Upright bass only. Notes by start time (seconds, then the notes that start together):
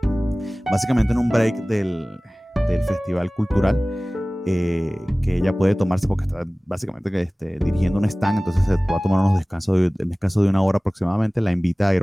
0.03 A1
0.98 B1
2.56 A1
3.50 B1
5.08 E1
6.03 F#1
7.61 E1
8.56 F#1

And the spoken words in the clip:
básicamente en un break del, festival cultural, eh, que ella puede tomarse porque está básicamente este, dirigiendo un stand, entonces se va a tomar unos descansos de, un descanso de una hora aproximadamente, la invita a ir